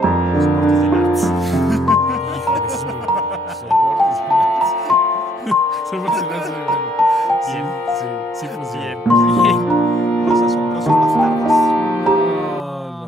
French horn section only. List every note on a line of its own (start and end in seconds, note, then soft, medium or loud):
0.03 1.66 F3 medium
0.03 1.23 D4 medium
0.03 1.22 A#4 medium
1.23 1.66 C4 medium
1.23 1.66 A4 medium
1.83 3.63 D3 medium
1.83 9.01 C4 medium
1.83 3.64 A#4 medium
3.67 5.44 A2 medium
3.67 5.43 F3 medium
3.67 5.43 A3 medium
5.45 7.23 D3 medium
5.45 8.42 A#4 medium
7.24 8.44 F3 medium
8.45 12.60 F3 medium
8.45 9.06 A4 medium
9.06 10.85 D4 medium
9.06 10.85 A#4 medium
10.87 12.60 D#4 medium
10.87 12.60 G4 medium